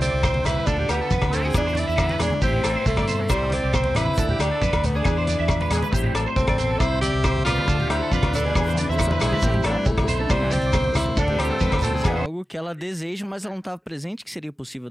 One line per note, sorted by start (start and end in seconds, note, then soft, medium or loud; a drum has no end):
0.00 0.11 C2 medium
0.00 0.65 C3 medium
0.00 0.48 C4 loud
0.00 0.65 E4 medium
0.00 0.65 G4 medium
0.00 0.23 C5 medium
0.00 0.22 D5 medium
0.00 closed hi-hat soft
0.00 high conga medium
0.00 shekere medium
0.13 0.43 C2 medium
0.23 0.44 C5 medium
0.23 0.65 C5 medium
0.23 kick medium
0.23 cross-stick medium
0.23 high conga medium
0.23 low agogo medium
0.23 shekere loud
0.34 high conga medium
0.44 0.56 C2 medium
0.44 0.67 G3 medium
0.44 0.68 E4 loud
0.44 0.66 B4 medium
0.44 cross-stick medium
0.44 closed hi-hat soft
0.44 low conga medium
0.44 low agogo medium
0.44 shekere medium
0.55 high conga medium
0.66 0.88 D2 medium
0.66 1.31 D3 medium
0.66 0.91 D4 loud
0.66 1.52 D4 medium
0.66 0.89 F4 medium
0.66 0.78 A4 medium
0.66 1.55 A4 medium
0.66 kick medium
0.66 shekere loud
0.77 0.88 G4 medium
0.77 low conga medium
0.89 1.00 D2 medium
0.89 1.36 B3 medium
0.89 1.53 F4 medium
0.89 1.00 G4 medium
0.89 cross-stick medium
0.89 closed hi-hat soft
0.89 low agogo medium
0.89 shekere medium
1.01 1.11 A4 medium
1.10 1.22 F2 loud
1.10 1.33 C3 medium
1.10 1.32 B4 medium
1.10 kick medium
1.10 shekere medium
1.21 1.53 D2 medium
1.21 kick medium
1.21 cross-stick medium
1.21 high conga medium
1.21 low agogo medium
1.32 1.54 D3 medium
1.32 1.55 C4 medium
1.32 1.44 A4 medium
1.32 closed hi-hat soft
1.32 shekere medium
1.44 1.65 G#4 medium
1.54 1.86 E2 medium
1.54 2.40 E3 medium
1.54 1.76 D4 medium
1.54 1.81 D4 loud
1.54 2.40 G#4 medium
1.54 2.41 B4 medium
1.54 kick medium
1.54 cross-stick medium
1.54 low agogo medium
1.54 shekere medium
1.66 1.76 C5 medium
1.75 1.98 D4 medium
1.75 1.87 D5 medium
1.75 closed hi-hat medium
1.75 high conga medium
1.75 shekere medium
1.79 2.22 E4 loud
1.87 2.19 E2 medium
1.87 2.08 E5 medium
1.97 2.40 D4 medium
1.97 kick medium
1.97 cross-stick medium
1.97 high conga medium
1.97 low agogo medium
1.97 shekere medium
2.09 2.20 B4 medium
2.09 high conga medium
2.19 2.31 E2 medium
2.19 2.40 G#3 medium
2.19 2.42 D4 loud
2.19 2.31 G#4 medium
2.19 cross-stick medium
2.19 closed hi-hat medium
2.19 low conga medium
2.19 low agogo medium
2.19 shekere medium
2.30 high conga medium
2.42 2.63 A1 medium
2.42 2.85 A2 medium
2.42 3.30 C4 medium
2.42 2.84 C4 loud
2.42 2.63 E4 medium
2.42 2.63 G4 medium
2.42 3.28 C5 medium
2.42 kick medium
2.42 shekere loud
2.53 low conga medium
2.63 2.75 A1 loud
2.63 3.29 E4 medium
2.63 2.75 A4 medium
2.63 cross-stick medium
2.63 closed hi-hat medium
2.63 low agogo medium
2.63 shekere medium
2.75 2.96 C5 medium
2.86 2.97 C2 loud
2.86 3.08 A2 medium
2.86 3.34 A3 medium
2.86 kick medium
2.86 shekere medium
2.96 3.28 G2 medium
2.96 3.07 D5 medium
2.96 kick medium
2.96 cross-stick medium
2.96 high conga medium
2.96 low agogo medium
3.07 3.29 B2 medium
3.07 3.19 C5 medium
3.07 closed hi-hat medium
3.07 shekere medium
3.29 3.61 C2 medium
3.29 3.73 C3 medium
3.29 3.56 G3 loud
3.29 3.51 E4 medium
3.29 3.52 G4 medium
3.29 3.51 C5 medium
3.29 4.16 C5 medium
3.29 kick medium
3.29 cross-stick medium
3.29 low agogo medium
3.29 shekere medium
3.50 3.63 E4 medium
3.50 3.73 D5 medium
3.50 closed hi-hat soft
3.50 high conga medium
3.54 3.98 C4 medium
3.63 3.94 C2 medium
3.63 4.17 G4 soft
3.73 3.95 B2 medium
3.73 3.95 C5 medium
3.73 kick medium
3.73 cross-stick medium
3.73 high conga medium
3.73 low agogo medium
3.73 shekere medium
3.84 high conga medium
3.95 4.06 A1 medium
3.95 4.17 C3 medium
3.95 4.43 E4 loud
3.95 4.17 B4 medium
3.95 cross-stick medium
3.95 closed hi-hat medium
3.95 low conga medium
3.95 low agogo medium
3.95 shekere medium
4.06 high conga medium
4.17 4.38 D2 medium
4.17 5.05 D3 medium
4.17 5.03 D4 medium
4.17 4.28 A4 medium
4.17 kick medium
4.17 shekere loud
4.29 4.38 G4 medium
4.29 low conga medium
4.39 4.50 D2 medium
4.39 4.87 D4 medium
4.39 4.50 G4 medium
4.39 4.61 A4 medium
4.39 cross-stick medium
4.39 closed hi-hat soft
4.39 low agogo medium
4.39 shekere medium
4.51 4.61 A4 medium
4.61 4.72 F2 loud
4.61 5.05 A4 medium
4.61 4.82 B4 medium
4.61 kick medium
4.61 shekere medium
4.73 5.03 D2 medium
4.73 kick medium
4.73 cross-stick medium
4.73 high conga medium
4.73 low agogo medium
4.83 5.03 A3 medium
4.83 4.98 B3 medium
4.83 closed hi-hat soft
4.83 low conga medium
4.83 shekere medium
4.95 5.99 D4 medium
4.95 5.16 G#4 medium
5.04 5.36 E2 medium
5.04 5.49 E3 medium
5.04 5.90 D4 medium
5.04 5.27 G#4 medium
5.04 5.91 B4 medium
5.04 kick medium
5.04 cross-stick medium
5.04 low agogo medium
5.04 shekere medium
5.17 5.27 C5 medium
5.27 5.91 G#4 medium
5.27 5.38 D5 medium
5.27 closed hi-hat soft
5.27 high conga medium
5.27 shekere medium
5.39 5.69 E2 medium
5.39 5.59 E5 medium
5.48 5.71 F3 medium
5.48 kick medium
5.48 cross-stick medium
5.48 low agogo medium
5.48 shekere medium
5.61 5.70 B4 medium
5.61 high conga medium
5.70 5.82 E2 medium
5.70 5.93 G#3 medium
5.70 5.82 G#4 medium
5.70 cross-stick medium
5.70 closed hi-hat medium
5.70 low conga medium
5.70 low agogo medium
5.70 shekere medium
5.82 5.92 B4 medium
5.82 high conga medium
5.93 6.13 A1 medium
5.93 6.36 A2 medium
5.93 6.81 C4 medium
5.93 6.15 E4 medium
5.93 6.14 G4 medium
5.93 6.79 C5 medium
5.93 kick medium
5.93 shekere loud
6.04 low conga medium
6.14 6.25 A1 medium
6.14 6.25 A4 medium
6.14 muted clean electric guitar stroke medium
6.14 cross-stick medium
6.14 closed hi-hat soft
6.14 low agogo medium
6.14 shekere medium
6.26 6.47 C5 medium
6.36 6.47 C2 loud
6.36 6.59 A2 medium
6.36 6.81 C4 medium
6.36 6.82 A4 medium
6.36 kick medium
6.36 shekere medium
6.47 6.78 A1 medium
6.47 6.58 D5 medium
6.47 kick medium
6.47 cross-stick medium
6.47 high conga medium
6.47 low agogo medium
6.58 6.80 B2 medium
6.58 6.69 C5 medium
6.58 closed hi-hat medium
6.58 low conga medium
6.58 shekere medium
6.70 6.79 A4 medium
6.79 7.12 C2 medium
6.79 7.65 C3 medium
6.79 7.02 C4 medium
6.79 7.01 E4 loud
6.79 7.01 C5 medium
6.79 7.02 C5 medium
6.79 kick medium
6.79 cross-stick medium
6.79 low agogo medium
6.79 shekere medium
7.01 7.24 C4 medium
7.01 7.42 G4 loud
7.01 7.22 D5 medium
7.01 7.43 E5 medium
7.01 closed hi-hat medium
7.01 high conga medium
7.01 shekere medium
7.14 7.44 C2 medium
7.24 7.68 C4 medium
7.24 7.44 C5 medium
7.24 kick medium
7.24 cross-stick medium
7.24 high conga medium
7.24 low agogo medium
7.24 shekere medium
7.36 high conga medium
7.45 7.56 C2 medium
7.45 7.67 G3 medium
7.45 7.92 F4 loud
7.45 7.66 B4 medium
7.45 7.92 D5 medium
7.45 cross-stick medium
7.45 closed hi-hat medium
7.45 low conga medium
7.45 low agogo medium
7.45 shekere medium
7.58 high conga medium
7.67 7.88 D2 medium
7.67 8.32 D3 medium
7.67 7.89 D4 soft
7.67 7.79 A4 medium
7.67 kick medium
7.67 shekere loud
7.80 7.89 G4 medium
7.80 low conga medium
7.89 8.00 D2 medium
7.89 8.53 D4 medium
7.89 8.13 E4 loud
7.89 8.01 G4 medium
7.89 8.14 C5 medium
7.89 cross-stick medium
7.89 closed hi-hat soft
7.89 low agogo medium
8.02 8.11 A4 medium
8.12 8.22 F2 medium
8.12 8.33 C3 medium
8.12 8.33 F4 loud
8.12 8.33 B4 medium
8.12 8.33 D5 medium
8.12 kick medium
8.12 shekere medium
8.23 8.53 D2 medium
8.23 kick medium
8.23 cross-stick medium
8.23 high conga medium
8.23 low agogo medium
8.33 8.55 D3 medium
8.33 8.91 D4 medium
8.33 8.45 A4 medium
8.33 8.93 B4 medium
8.33 closed hi-hat soft
8.33 low conga medium
8.33 shekere medium
8.46 8.66 G#4 medium
8.55 8.87 E2 medium
8.55 9.40 E3 medium
8.55 8.98 D4 medium
8.55 8.77 G#4 medium
8.55 kick medium
8.55 cross-stick medium
8.55 low agogo medium
8.55 shekere loud
8.68 8.77 C5 medium
8.77 9.41 G#4 medium
8.77 8.88 D5 medium
8.77 closed hi-hat medium
8.77 high conga medium
8.77 shekere medium
8.89 9.19 E2 medium
8.89 9.21 E4 medium
8.89 9.22 C5 medium
8.89 9.09 E5 medium
8.99 9.40 D4 medium
8.99 kick medium
8.99 cross-stick medium
8.99 high conga medium
8.99 low agogo medium
8.99 shekere loud
9.11 9.21 B4 medium
9.11 high conga medium
9.20 9.32 B1 medium
9.20 9.40 G#3 medium
9.20 9.67 E4 loud
9.20 9.32 G#4 medium
9.20 9.68 C5 medium
9.20 cross-stick medium
9.20 closed hi-hat medium
9.20 low conga medium
9.20 low agogo medium
9.20 shekere medium
9.33 9.42 B4 medium
9.33 high conga medium
9.42 9.63 A1 medium
9.42 9.85 A2 medium
9.42 10.29 C4 medium
9.42 9.64 G4 medium
9.42 kick medium
9.42 shekere loud
9.54 low conga medium
9.63 9.75 A1 medium
9.63 9.88 D4 medium
9.63 10.28 E4 medium
9.63 9.76 A4 medium
9.63 9.88 B4 medium
9.63 cross-stick medium
9.63 closed hi-hat soft
9.63 low agogo medium
9.63 shekere medium
9.85 9.97 C2 loud
9.85 10.07 A2 medium
9.85 10.32 A3 medium
9.85 10.31 E4 medium
9.85 kick medium
9.85 shekere medium
9.98 10.28 B1 medium
9.98 muted clean electric guitar stroke medium
9.98 kick medium
9.98 cross-stick medium
9.98 high conga medium
9.98 low agogo medium
10.08 10.28 B2 medium
10.08 10.19 C5 medium
10.08 closed hi-hat medium
10.08 low conga medium
10.08 shekere medium
10.19 10.29 A4 medium
10.28 10.61 C2 medium
10.28 10.73 C3 medium
10.28 10.54 G3 loud
10.28 11.14 E4 medium
10.28 10.54 E4 medium
10.28 10.50 G4 medium
10.28 10.50 C5 medium
10.28 11.15 C5 medium
10.28 kick medium
10.28 cross-stick medium
10.28 low agogo medium
10.28 shekere medium
10.51 10.96 C4 loud
10.51 11.14 G4 medium
10.51 10.96 G4 medium
10.51 10.72 D5 medium
10.51 closed hi-hat medium
10.51 high conga medium
10.51 shekere medium
10.63 10.93 C2 medium
10.73 10.94 B2 medium
10.73 10.94 C5 medium
10.73 kick medium
10.73 cross-stick medium
10.73 high conga medium
10.73 low agogo medium
10.73 shekere loud
10.84 high conga medium
10.94 11.06 C#2 medium
10.94 11.17 C3 medium
10.94 11.20 E4 medium
10.94 11.21 C5 medium
10.94 cross-stick medium
10.94 closed hi-hat medium
10.94 low conga medium
10.94 low agogo medium
10.94 shekere medium
11.06 high conga medium
11.17 11.38 D2 medium
11.17 12.04 D3 medium
11.17 12.02 D4 medium
11.17 11.41 D4 medium
11.17 11.37 F4 medium
11.17 11.28 A4 medium
11.17 11.61 A4 medium
11.17 11.42 A4 medium
11.17 kick medium
11.17 shekere medium
11.28 11.38 G4 medium
11.28 low conga medium
11.39 11.50 D2 medium
11.39 11.83 C4 medium
11.39 12.02 F4 medium
11.39 11.49 G4 medium
11.39 11.84 A4 medium
11.39 cross-stick medium
11.39 closed hi-hat soft
11.39 low agogo medium
11.50 11.60 A4 medium
11.60 11.72 F2 loud
11.60 12.05 A4 medium
11.60 11.81 B4 medium
11.60 kick medium
11.60 shekere medium
11.72 12.03 D2 medium
11.72 kick medium
11.72 cross-stick medium
11.72 high conga medium
11.72 low agogo medium
11.82 12.03 A3 medium
11.82 12.07 C4 medium
11.82 11.93 A4 medium
11.82 12.09 A4 medium
11.82 closed hi-hat soft
11.82 low conga medium
11.82 shekere medium
11.94 12.15 G#4 medium
12.04 12.26 E2 medium
12.04 12.26 E3 medium
12.04 12.26 B3 loud
12.04 12.26 D4 soft
12.04 12.26 G#4 medium
12.04 12.26 B4 medium
12.04 kick medium
12.04 cross-stick medium
12.04 low agogo medium
12.04 shekere loud
12.16 12.26 C5 medium